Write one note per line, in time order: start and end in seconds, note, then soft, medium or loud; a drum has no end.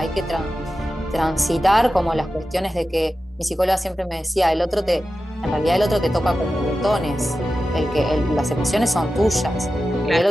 0.00 2.35 D1 medium
0.00 0.08 D2 soft
0.00 0.12 D2 medium
0.00 0.12 F3 medium
0.00 2.34 F3 medium
0.00 0.09 A3 soft
0.00 2.30 D4 medium
0.00 2.34 D4 medium
0.00 2.35 F4 medium
0.00 0.75 A4 medium
0.00 2.35 A4 medium
0.00 2.34 D5 medium
0.00 0.74 A5 medium
0.19 0.27 D2 soft
0.19 0.32 D2 medium
0.19 0.28 F3 soft
0.19 0.31 D4 soft
0.39 0.47 D2 medium
0.39 0.51 D2 medium
0.39 0.51 D3 medium
0.39 0.57 D4 medium
0.39 taiko medium
0.59 0.71 D3 medium
0.77 0.85 D2 medium
0.77 0.86 D2 medium
0.77 0.90 D2 medium
0.77 0.90 D3 medium
0.77 0.96 D4 medium
0.77 1.57 D4 medium
0.77 1.55 D5 medium
0.77 taiko medium
0.97 1.05 D2 soft
0.97 1.10 D2 medium
0.97 1.07 A3 soft
0.97 1.09 D4 medium
1.17 1.25 D2 soft
1.17 1.29 D2 medium
1.17 1.29 F3 medium
1.17 1.26 F3 soft
1.36 1.44 D2 medium
1.36 1.49 D2 medium
1.36 1.48 D3 medium
1.36 1.55 D4 medium
1.36 taiko medium
1.54 1.62 D2 soft
1.54 1.64 D2 soft
1.54 1.68 D3 medium
1.54 1.68 A3 medium
1.54 1.65 A3 soft
1.54 2.34 F4 medium
1.54 2.34 F5 medium
1.76 1.88 D2 medium
1.94 2.02 D2 medium
1.94 2.07 D2 medium
1.94 2.06 D3 medium
1.94 2.14 D4 soft
2.14 2.22 D2 soft
2.14 2.27 D3 medium
2.14 2.26 A3 medium
2.14 2.23 A3 soft
2.33 5.45 B1 medium
4.67 4.91 F#3 soft
4.67 4.92 F#3 soft
4.67 4.92 F#5 medium
4.93 5.19 G#3 soft
4.93 5.19 G#5 medium
5.19 5.46 A3 soft
5.19 5.46 A3 medium
5.19 5.45 A5 medium
5.45 8.53 B1 medium
5.45 5.53 B1 medium
5.45 5.57 B2 medium
5.45 8.53 D3 medium
5.45 8.54 D3 medium
5.45 8.53 F#3 medium
5.45 8.54 F#3 medium
5.45 5.57 B3 medium
5.45 6.22 B3 medium
5.45 6.24 B3 medium
5.45 5.64 D4 medium
5.45 5.81 G#4 medium
5.45 8.53 B4 medium
5.45 5.64 B4 medium
5.45 8.54 F#5 medium
5.45 6.23 B5 medium
5.45 taiko medium
5.45 impact medium
5.64 5.73 B1 medium
5.64 5.77 B2 medium
5.64 5.73 B3 soft
5.64 5.76 D4 medium
5.64 5.73 D4 soft
5.84 5.93 B1 medium
5.84 5.96 B2 medium
5.84 5.92 B3 medium
5.84 5.96 D4 medium
5.84 7.01 F#4 medium
5.84 5.92 F#4 soft
6.04 6.12 B1 soft
6.04 6.16 B2 medium
6.04 6.11 B3 soft
6.04 6.11 D4 soft
6.04 6.15 B4 medium
6.04 taiko low soft
6.22 6.32 B1 medium
6.22 6.35 B2 medium
6.22 6.35 B3 medium
6.22 7.01 C#4 medium
6.22 7.02 C#4 medium
6.22 6.42 D4 medium
6.22 6.42 B4 medium
6.22 7.01 C#6 medium
6.22 taiko medium
6.42 6.51 B1 soft
6.42 6.54 B2 medium
6.42 6.52 B3 soft
6.42 6.54 D4 medium
6.42 6.52 D4 soft
6.42 taiko low soft
6.62 6.71 B1 soft
6.62 6.73 B2 medium
6.62 6.72 B3 medium
6.62 6.72 F#4 medium
6.62 6.74 B4 medium
6.81 6.90 B1 medium
6.81 6.93 B2 medium
6.81 6.93 B3 medium
6.81 7.01 D4 medium
6.81 7.01 B4 medium
7.01 7.09 B1 soft
7.01 7.13 B2 medium
7.01 8.54 B3 medium
7.01 7.10 B3 medium
7.01 7.10 D4 medium
7.01 7.41 G#4 medium
7.01 7.13 B4 medium
7.01 8.57 B5 medium
7.20 7.29 B1 soft
7.20 7.32 B2 medium
7.20 7.29 B3 soft
7.20 7.32 D4 medium
7.20 7.29 F#4 medium
7.39 7.48 B1 medium
7.39 7.52 B2 medium
7.39 7.51 B3 medium
7.39 7.58 D4 medium
7.39 7.79 F#4 medium
7.39 7.59 B4 medium
7.39 taiko medium
7.59 7.71 B2 medium
7.59 taiko low soft
7.78 7.88 B1 medium
7.78 7.90 B2 medium
7.78 7.87 B3 medium
7.78 7.87 F#4 medium
7.78 8.18 G#4 medium
7.78 7.90 B4 medium
7.97 8.08 B1 medium
7.97 8.09 B2 loud
7.97 8.10 B3 medium
7.97 8.17 D4 medium
7.97 8.17 B4 medium
7.97 taiko medium
8.17 8.27 B1 soft
8.17 8.29 B2 medium
8.17 8.26 B3 medium
8.17 8.26 D4 medium
8.17 8.30 D4 medium
8.17 9.35 F#4 medium
8.17 taiko low medium
8.37 8.46 B1 medium
8.37 8.49 B3 medium
8.37 8.45 B3 medium
8.37 8.45 F#4 medium
8.37 8.49 F#4 medium
8.56 10.22 B1 medium
8.56 8.66 B1 medium
8.56 8.69 B2 medium
8.56 10.12 F#3 medium
8.56 10.22 F#3 medium
8.56 10.10 F#3 medium
8.56 10.22 F#3 medium
8.56 8.69 B3 loud
8.56 10.22 D4 medium
8.56 8.75 D4 medium
8.56 10.22 D4 medium
8.56 8.75 B4 medium
8.56 10.22 B4 medium
8.56 10.10 F#5 loud
8.56 10.22 F#5 medium
8.56 taiko medium
8.76 8.86 B1 medium
8.76 8.88 B2 medium
8.76 8.84 B3 soft
8.76 8.84 D4 soft
8.76 8.88 D4 medium
8.95 9.05 B1 medium
8.95 9.07 B2 medium
8.95 9.03 B3 soft
8.95 9.08 D4 medium
8.95 9.04 F#4 soft
9.14 9.25 B1 soft
9.14 9.27 B2 medium
9.14 9.22 B3 medium
9.14 9.23 D4 soft
9.14 9.27 B4 medium
9.14 taiko low medium
9.34 9.44 B1 medium
9.34 9.47 B2 loud
9.34 9.47 B3 medium
9.34 9.53 D4 medium
9.34 9.73 B4 medium
9.34 9.53 B4 medium
9.34 taiko medium
9.54 9.63 B1 soft
9.54 9.66 B2 medium
9.54 9.62 B3 soft
9.54 9.66 D4 medium
9.54 9.62 D4 soft
9.54 taiko low medium
9.74 9.82 B1 medium
9.74 9.86 B2 medium
9.74 9.82 B3 medium
9.74 9.82 F#4 medium
9.74 10.13 G#4 medium
9.74 9.86 B4 medium
9.92 10.02 B1 medium
9.92 10.05 B2 loud
9.92 10.05 B3 medium
9.92 10.11 D4 medium
9.92 10.11 B4 medium
10.13 10.22 B1 medium
10.13 10.22 B2 medium
10.13 10.22 F#3 medium
10.13 10.21 B3 medium
10.13 10.21 D4 medium
10.13 10.22 F#4 medium
10.13 10.22 B4 medium
10.13 10.22 F#5 medium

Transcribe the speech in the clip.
hay que tran- transitar como las cuestiones de que mi psicóloga siempre me decía, el otro te, en realidad el otro te toca como botones, el que, el- las emociones son tuyas. Y el Claro.